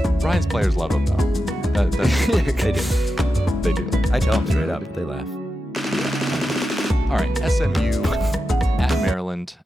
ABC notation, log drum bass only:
X:1
M:4/4
L:1/16
Q:"Swing 16ths" 1/4=105
K:Bdor
V:1 name="Log drum bass" clef=bass
D,,6 C,,4 z C,, B,,,2 C,,2 | B,,,4- B,,, z B,,,2 A,,,3 A,,,2 C,,2 C,, | z16 | B,,,4- B,,, z B,,,2 A,,,3 A,,,2 C,,2 C,, |]